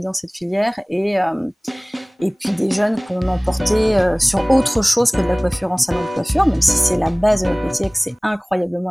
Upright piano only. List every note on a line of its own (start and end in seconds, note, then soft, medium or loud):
3.60 3.86 D4 medium
3.60 3.86 F#4 medium
3.60 3.86 B4 medium
3.60 3.87 D5 medium
4.37 4.63 D4 medium
4.37 4.63 F#4 medium
4.37 4.63 B4 medium
4.37 4.64 D5 medium
5.14 5.40 D4 medium
5.14 5.40 F#4 medium
5.14 5.40 B4 medium
5.14 5.41 D5 medium
5.90 6.17 D4 medium
5.90 6.17 F#4 medium
5.90 6.17 B4 medium
5.90 6.17 D5 loud
6.68 6.94 D4 medium
6.68 6.94 F#4 medium
6.68 6.94 B4 medium
6.68 6.95 D5 medium
7.45 7.71 D4 medium
7.45 7.71 F#4 medium
7.45 7.71 B4 medium
7.45 7.71 D5 medium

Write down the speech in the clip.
dans cette filière et euh, et puis des jeunes qu'on emportait euh, sur autre chose que de la coiffure en salon de coiffure, même si c'est la base de notre métier et que c'est incroyablement